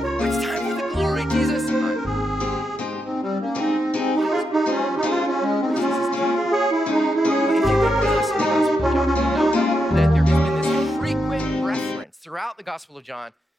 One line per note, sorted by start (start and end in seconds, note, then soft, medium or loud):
0.00 0.31 C#2 loud
0.00 0.19 F4 medium
0.00 0.21 C#5 medium
0.19 0.38 A#3 soft
0.19 0.38 C#4 soft
0.19 0.38 F4 soft
0.19 0.55 G#4 medium
0.19 0.38 G#4 soft
0.19 0.58 F5 medium
0.56 0.75 A#3 medium
0.56 0.76 C#4 soft
0.56 0.75 F4 soft
0.56 0.60 G#4 medium
0.56 0.75 G#4 medium
0.56 0.62 F5 medium
0.60 0.65 A#4 medium
0.64 0.74 G#4 medium
0.64 0.76 F5 medium
0.64 0.67 G5 medium
0.75 0.92 F4 medium
0.75 0.94 C#5 medium
0.93 1.42 D#2 loud
0.93 1.11 A#3 medium
0.93 1.14 G4 medium
1.11 1.29 C#4 medium
1.11 1.32 A#4 medium
1.30 1.49 A#3 medium
1.30 1.49 C#4 medium
1.30 1.49 D#4 soft
1.30 1.66 D#4 medium
1.30 1.49 G4 medium
1.30 1.68 C5 medium
1.67 1.86 A#3 medium
1.67 1.86 C#4 medium
1.67 1.93 D#4 medium
1.67 1.86 D#4 medium
1.67 1.86 G4 medium
1.67 1.97 C5 medium
1.95 2.04 C#4 medium
1.95 2.05 A#4 medium
2.05 2.53 G#1 medium
2.05 2.76 C4 medium
2.05 2.76 G#4 medium
2.40 2.60 G#3 medium
2.40 2.60 C4 medium
2.40 2.60 D#4 soft
2.40 2.60 G4 medium
2.79 2.99 G#3 medium
2.79 2.99 C4 medium
2.79 2.99 D#4 medium
2.79 2.99 G4 medium
3.04 3.21 C4 medium
3.04 3.19 D#4 medium
3.22 3.38 G3 loud
3.22 3.39 C4 medium
3.41 3.58 A#3 medium
3.41 3.57 C#4 medium
3.55 3.74 G#3 medium
3.55 3.75 C4 medium
3.55 3.75 D#4 soft
3.55 3.75 G4 soft
3.55 3.75 G#4 medium
3.59 3.96 C4 medium
3.59 3.93 D#4 medium
3.94 4.13 G#3 medium
3.94 4.12 C4 medium
3.94 4.13 D#4 medium
3.94 4.13 G4 soft
3.94 4.13 G#4 medium
3.98 4.15 C4 medium
4.16 4.33 D#4 medium
4.16 4.32 G4 medium
4.31 4.40 F4 loud
4.31 4.41 G#4 loud
4.51 4.70 D#4 loud
4.51 4.67 G4 medium
4.66 4.86 G#3 medium
4.66 4.86 C4 medium
4.66 4.86 C#4 medium
4.66 4.86 F4 soft
4.66 4.86 G#4 medium
4.72 4.95 C#4 medium
4.72 4.93 F4 medium
4.95 5.07 D#4 medium
4.95 5.05 G4 medium
5.03 5.23 G#3 medium
5.03 5.23 C4 medium
5.03 5.23 C#4 medium
5.03 5.22 F4 medium
5.03 5.23 G#4 medium
5.08 5.26 F4 loud
5.08 5.24 G#4 medium
5.27 5.44 C#4 loud
5.27 5.42 F4 medium
5.42 5.61 G#3 loud
5.42 5.60 C#4 loud
5.61 5.72 C4 loud
5.61 5.72 D#4 medium
5.71 5.78 D#4 medium
5.71 5.78 G4 medium
5.76 5.96 G#3 medium
5.76 5.96 A#3 medium
5.76 5.96 C#4 soft
5.76 5.96 F4 medium
5.76 5.96 G#4 medium
5.81 6.14 C#4 loud
5.81 6.14 F4 medium
6.12 6.32 G#3 medium
6.12 6.33 A#3 medium
6.12 6.33 C#4 medium
6.12 6.34 C#4 loud
6.12 6.32 F4 medium
6.12 6.33 G#4 medium
6.20 6.35 F4 medium
6.34 6.52 F4 medium
6.34 6.52 G#4 medium
6.52 6.71 G#4 loud
6.52 6.70 C#5 loud
6.71 6.90 E4 loud
6.71 6.89 G#4 medium
6.86 7.07 G#3 medium
6.86 7.07 C#4 medium
6.86 7.07 D#4 soft
6.86 7.07 E4 soft
6.86 7.07 G#4 medium
6.90 7.13 D#4 medium
6.90 7.14 G#4 medium
7.14 7.28 E4 medium
7.14 7.28 G#4 medium
7.24 7.45 G#3 medium
7.24 7.45 C#4 medium
7.24 7.46 D#4 soft
7.24 7.46 E4 soft
7.24 7.45 G#4 medium
7.24 7.47 G#4 loud
7.31 7.47 C#5 medium
7.47 7.66 E4 medium
7.47 7.66 G#4 medium
7.61 8.14 G#1 loud
7.61 7.83 G4 loud
7.69 7.85 C5 loud
7.81 8.02 A#4 loud
7.87 8.03 C#5 medium
8.01 8.22 G#3 medium
8.01 8.22 C4 soft
8.01 8.22 D#4 soft
8.01 8.22 G4 soft
8.01 8.32 G#4 loud
8.01 8.22 G#4 medium
8.07 8.32 C5 loud
8.30 8.40 G4 loud
8.34 8.42 A#4 medium
8.39 8.59 G#3 medium
8.39 8.59 C4 medium
8.39 8.75 D#4 loud
8.39 8.60 D#4 medium
8.39 8.60 G4 medium
8.39 8.59 G#4 medium
8.44 8.78 G4 medium
8.79 9.27 C#2 loud
8.79 8.92 C#4 loud
8.79 8.93 F4 loud
8.93 9.05 C#4 loud
8.93 9.04 F4 medium
9.06 9.14 C#4 loud
9.06 9.17 F4 medium
9.15 9.35 G#3 medium
9.15 9.35 A#3 medium
9.15 9.35 C#4 medium
9.15 9.35 F4 soft
9.15 9.35 F4 loud
9.15 9.35 G#4 medium
9.35 9.53 D#4 loud
9.39 9.54 G4 medium
9.53 9.72 G#3 medium
9.53 9.72 A#3 medium
9.53 9.72 C#4 medium
9.53 9.72 F4 medium
9.53 9.73 F4 loud
9.53 9.71 G#4 medium
9.53 9.72 G#4 medium
9.71 9.90 C#4 medium
9.75 9.90 F4 medium
9.89 10.38 D#2 loud
9.89 10.09 G3 loud
9.94 10.09 A#3 loud
10.08 10.27 A#3 medium
10.14 10.28 C#4 medium
10.26 10.45 G3 medium
10.26 10.45 A#3 medium
10.26 10.45 C#4 soft
10.26 10.61 C#4 medium
10.26 10.45 D#4 soft
10.26 10.45 G4 medium
10.30 10.62 G4 medium
10.63 10.82 G3 medium
10.63 10.82 A#3 medium
10.63 10.82 C#4 medium
10.63 10.83 C#4 medium
10.63 10.82 D#4 medium
10.63 10.82 G4 medium
10.85 11.74 C4 medium
10.85 11.73 D#4 medium
11.01 11.50 G#1 loud
11.39 11.58 G3 medium
11.39 11.58 G#3 medium
11.39 11.58 C4 medium
11.39 11.58 D#4 medium
11.39 11.58 G4 medium
11.74 11.95 G3 medium
11.74 11.95 G#3 medium
11.74 11.95 C4 medium
11.74 11.95 D#4 medium
11.74 11.95 G4 medium